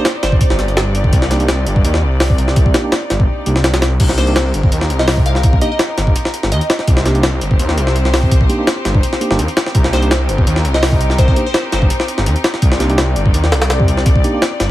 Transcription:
Already playing: string section C4 D#4 G4 D5
0.05 synth pluck C5, snare, closed hi-hat
0.23 detuned saw bass G1, synth pluck C5, snare, closed hi-hat
0.32 kick
0.41 kick, closed hi-hat
0.50 detuned saw bass G1, snare
0.59 snare, closed hi-hat
0.68 closed hi-hat
0.77 snare, closed hi-hat
0.95 closed hi-hat
1.04 kick
1.13 detuned saw bass C2, kick, closed hi-hat
1.22 snare
1.31 tine electric piano A#3 D4 D#4 G4, snare, closed hi-hat
1.40 tine electric piano A#3 D4 D#4 G4, closed hi-hat
1.48 snare, closed hi-hat
1.67 detuned saw bass G1, closed hi-hat
1.76 kick
1.85 detuned saw bass D#2, closed hi-hat
1.94 snare
2.03 detuned saw bass C2
2.20 snare, open hi-hat
2.30 kick
2.38 closed hi-hat
2.48 snare
2.56 kick, closed hi-hat
2.66 kick
2.74 tine electric piano A#3 D4 D#4 G4, snare, closed hi-hat
2.84 tine electric piano A#3 D4 D#4 G4
2.92 snare, closed hi-hat
3.10 detuned saw bass G1, snare, closed hi-hat
3.20 kick
3.46 detuned saw bass C2, tine electric piano A#3 D4 D#4 G4, closed hi-hat
3.56 snare
3.64 snare, closed hi-hat
3.74 snare, closed hi-hat
3.82 snare, closed hi-hat
4.00 detuned saw bass C2, string section C4 D#4 G4 A#4, kick, closed hi-hat, crash
4.09 snare
4.18 tine electric piano A#3 D4 D#4 G4, synth pluck C5, snare, closed hi-hat
4.27 tine electric piano A#3 D4 D#4 G4, closed hi-hat
4.36 snare, closed hi-hat
4.54 detuned saw bass G1, closed hi-hat
4.63 kick
4.72 detuned saw bass D#2, closed hi-hat
4.81 snare
4.90 detuned saw bass C2, closed hi-hat
4.99 synth pluck D#5, snare
5.08 snare, open hi-hat
5.17 kick
5.26 synth pluck F5, closed hi-hat
5.35 snare
5.43 kick, closed hi-hat
5.53 kick
5.62 tine electric piano A#3 D4 D#4 G4, synth pluck D#5, closed hi-hat
5.72 synth pluck D#5
5.79 snare, closed hi-hat
5.98 detuned saw bass G1, snare, closed hi-hat
6.07 kick
6.16 closed hi-hat
6.25 snare
6.34 closed hi-hat
6.43 detuned saw bass G1, snare
6.52 detuned saw bass D#2, synth pluck D#5, closed hi-hat
6.61 closed hi-hat
6.70 snare, closed hi-hat
6.79 snare
6.87 detuned saw bass C2, string section C5, kick, closed hi-hat
6.97 snare
7.06 tine electric piano A#3 D4 D#4 G4, snare, closed hi-hat
7.15 tine electric piano A#3 D4 D#4 G4, closed hi-hat
7.23 snare, closed hi-hat
7.41 detuned saw bass G1, closed hi-hat
7.51 kick
7.59 detuned saw bass D#2, closed hi-hat
7.69 snare
7.78 detuned saw bass C2, closed hi-hat
7.87 snare
7.96 closed hi-hat
8.05 snare
8.14 snare, open hi-hat
8.23 kick
8.31 kick, closed hi-hat
8.41 kick
8.49 tine electric piano A#3 D4 D#4 G4, closed hi-hat
8.58 tine electric piano A#3 D4 D#4 G4
8.67 snare, closed hi-hat
8.85 detuned saw bass G1, snare, closed hi-hat
8.95 kick
9.03 closed hi-hat
9.13 snare
9.21 tine electric piano A#3 D4 D#4 G4, closed hi-hat
9.31 detuned saw bass G1, tine electric piano A#3 D4 D#4 G4, snare
9.39 detuned saw bass D#2, closed hi-hat
9.48 closed hi-hat
9.57 snare, closed hi-hat
9.66 snare
9.75 detuned saw bass C2, string section A#4, kick, closed hi-hat
9.84 snare
9.93 tine electric piano A#3 D4 D#4 G4, synth pluck C5, snare, closed hi-hat
10.02 tine electric piano A#3 D4 D#4 G4, closed hi-hat
10.11 snare, closed hi-hat
10.29 detuned saw bass G1, closed hi-hat
10.38 kick
10.47 detuned saw bass D#2, closed hi-hat
10.56 snare
10.65 detuned saw bass C2, closed hi-hat
10.74 synth pluck D#5, snare
10.83 snare, open hi-hat
10.92 kick
11.01 closed hi-hat
11.10 snare
11.19 synth pluck C5, kick, closed hi-hat
11.28 synth pluck C5, kick
11.36 tine electric piano A#3 D4 D#4 G4, closed hi-hat
11.47 synth pluck C5
11.54 synth pluck C5, snare, closed hi-hat
11.72 detuned saw bass G1, synth pluck C5, snare, closed hi-hat
11.82 kick
11.90 closed hi-hat
12.00 snare
12.08 closed hi-hat
12.18 detuned saw bass G1, snare
12.26 detuned saw bass D#2, closed hi-hat
12.36 closed hi-hat
12.44 snare, closed hi-hat
12.54 snare
12.62 detuned saw bass C2, string section D5, kick, closed hi-hat
12.72 snare
12.80 tine electric piano A#3 D4 D#4 G4, snare, closed hi-hat
12.90 tine electric piano A#3 D4 D#4 G4, closed hi-hat
12.98 snare, closed hi-hat
13.16 detuned saw bass G1, closed hi-hat
13.26 kick
13.34 detuned saw bass D#2, closed hi-hat
13.44 snare
13.52 detuned saw bass C2, snare, closed hi-hat
13.62 snare, closed hi-hat
13.70 snare, closed hi-hat
13.80 kick
13.88 closed hi-hat
13.97 snare
14.06 kick, closed hi-hat
14.16 kick
14.24 tine electric piano A#3 D4 D#4 G4, closed hi-hat
14.33 tine electric piano A#3 D4 D#4 G4
14.42 snare, closed hi-hat
14.60 detuned saw bass G1, snare, closed hi-hat

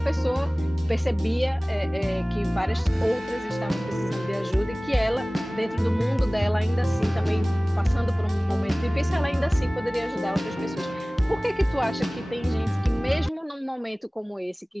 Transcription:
Already playing: slap bass D#2, fm electric piano F3 C4 D#4 G4, flugelhorn A#4
0.16 fm electric piano F3 C4 D#4 C5
0.36 slap bass D#2, closed hi-hat
0.58 fm electric piano F3 C4 D#4 G4, closed hi-hat
0.78 closed hi-hat
1.18 fm electric piano F3 C4 D#4 G4, closed hi-hat
1.61 flugelhorn G4, closed hi-hat
1.83 fm electric piano F3 C4 D#4 G4
2.02 slap bass A#1, flugelhorn F4, closed hi-hat
2.44 fm electric piano F3 C4 D#4 G4, closed hi-hat
2.67 slap bass D#2
2.79 flugelhorn B4
2.85 slap bass F2, fm electric piano G3 B3 E4 A4, flugelhorn A4, kick, closed hi-hat, crash
3.27 closed hi-hat
3.49 fm electric piano B2 G3 E4 C5, closed hi-hat
3.69 flugelhorn B4, snare, closed hi-hat
3.91 fm electric piano B2 G3 E4 A4, closed hi-hat
4.11 flugelhorn C5, snare, closed hi-hat
4.33 closed hi-hat
4.52 fm electric piano G3 B3 E4 A4, flugelhorn A4, kick, closed hi-hat
4.74 closed hi-hat
4.94 kick, closed hi-hat
5.16 fm electric piano G3 B3 E4 A4, closed hi-hat
5.35 snare, closed hi-hat
5.77 slap bass F2, fm electric piano G3 B3 E4 A4, flugelhorn B4, closed hi-hat
6.00 slap bass A2, closed hi-hat
6.18 fm electric piano G3 B3 E4 A4, kick, closed hi-hat
6.41 slap bass F2
6.61 flugelhorn G4, closed hi-hat
6.82 fm electric piano B2 G3 E4 C5, closed hi-hat
7.02 slap bass F2, snare, closed hi-hat
7.24 fm electric piano G3 B3 E4 A4, snare, closed hi-hat
7.44 flugelhorn G4, closed hi-hat
7.67 closed hi-hat
7.84 fm electric piano G3 B3 A4 E5, flugelhorn F4, kick, closed hi-hat
8.08 closed hi-hat
8.28 flugelhorn G4, closed hi-hat
8.48 fm electric piano G3 B3 A4 E5, closed hi-hat
8.69 slap bass D#2, flugelhorn F4, snare, closed hi-hat
9.09 fm electric piano F3 C4 D#4 G4, closed hi-hat
9.33 slap bass D#2, closed hi-hat
9.51 slap bass D#2, fm electric piano F3 C4 D#4 G4, flugelhorn A4, kick, closed hi-hat
9.94 closed hi-hat
10.15 fm electric piano F3 C4 D#4 C5, closed hi-hat
10.36 flugelhorn A#4, snare, closed hi-hat
10.57 fm electric piano F3 C4 D#4 G4, closed hi-hat
10.77 flugelhorn C5, snare, closed hi-hat
11.00 closed hi-hat
11.18 fm electric piano F3 C4 D#4 G4, flugelhorn A4, kick, closed hi-hat
11.43 closed hi-hat
11.61 kick, closed hi-hat
11.82 fm electric piano F3 C4 D#4 G4, closed hi-hat
12.02 snare, closed hi-hat
12.43 slap bass D#2, fm electric piano F3 C4 D#4 G4, flugelhorn G4, closed hi-hat
12.66 slap bass G2, closed hi-hat
12.84 fm electric piano F3 C4 D#4 G4, kick, closed hi-hat
13.08 slap bass D#2

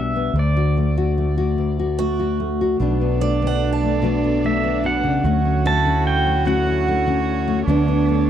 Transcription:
Already playing: fretless electric bass B1, nylon-string guitar B2 G3 B3 D4
0.00 pedal steel guitar E5
0.16 nylon-string guitar B3
0.33 fretless electric bass D2, nylon-string guitar D2
0.39 pedal steel guitar D5
0.57 nylon-string guitar F#4
0.77 nylon-string guitar A3
0.98 nylon-string guitar F#4
1.18 nylon-string guitar A3
1.38 nylon-string guitar F#4
1.58 nylon-string guitar D2
1.79 nylon-string guitar F#4
1.99 nylon-string guitar A3, steel-string acoustic guitar F#4
2.20 nylon-string guitar F#4
2.40 nylon-string guitar A3
2.61 nylon-string guitar F#4
2.79 fretless electric bass B1, nylon-string guitar B2 A3 B3 D4, string section F#3 B3 A4 D5, cello D4
3.01 nylon-string guitar B3
3.21 nylon-string guitar A3, steel-string acoustic guitar D5
3.42 nylon-string guitar D3 B3
3.47 steel-string acoustic guitar F#5
3.73 steel-string acoustic guitar A5
3.83 nylon-string guitar A3
4.02 nylon-string guitar B2 A3 B3 D4
4.24 nylon-string guitar B3
4.44 nylon-string guitar A3, pedal steel guitar E5
4.63 nylon-string guitar D3 B3
4.84 nylon-string guitar B2, pedal steel guitar F#5
5.04 nylon-string guitar C#3
5.24 fretless electric bass D2, nylon-string guitar D2 A3 C#4, string section D3 A3 C#5, cello F#4
5.45 nylon-string guitar C#4
5.66 nylon-string guitar A3, steel-string acoustic guitar E4, pedal steel guitar A5
5.86 nylon-string guitar D3 C#4
6.07 pedal steel guitar G5
6.27 nylon-string guitar A3
6.45 nylon-string guitar D2 A3 C#4 F#4, pedal steel guitar F#5
6.66 nylon-string guitar C#4
6.88 nylon-string guitar A3
7.07 nylon-string guitar D3 C#4
7.48 nylon-string guitar A3
7.66 fretless electric bass D2, nylon-string guitar D2 A3 B3 D4, string section B3 A4, cello D4
7.88 nylon-string guitar B3
8.09 nylon-string guitar A3

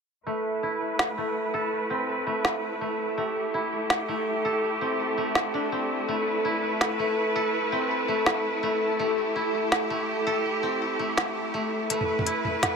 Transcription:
0.26 koto A3, cello section A3 E4 B4, synth texture A4
0.63 koto E4
0.99 snare
1.18 koto A3
1.54 koto A4
1.90 koto C4
2.27 koto A3
2.45 snare
2.81 koto A3
3.18 koto A3, cello section G4
3.54 koto E4
3.90 snare
4.08 koto A3
4.45 koto A4
4.81 koto C4
5.18 koto A3
5.35 snare
5.54 koto D4
5.72 koto C4
6.08 koto A3, cello section B4
6.45 koto E4
6.81 snare
6.99 koto A3
7.36 koto A4
7.72 koto C4
8.08 koto A3
8.26 snare
8.63 koto A3
8.99 koto A3, cello section G4
9.36 koto E4
9.72 snare
9.90 koto A3
10.27 koto A4
10.63 koto C4
10.99 koto A3
11.17 snare
11.54 koto A3
11.90 koto A3, synth texture C4, cello section B4, closed hi-hat
12.01 mid tom
12.19 mid tom
12.26 koto E4, closed hi-hat
12.45 mid tom
12.63 snare, closed hi-hat, mid tom

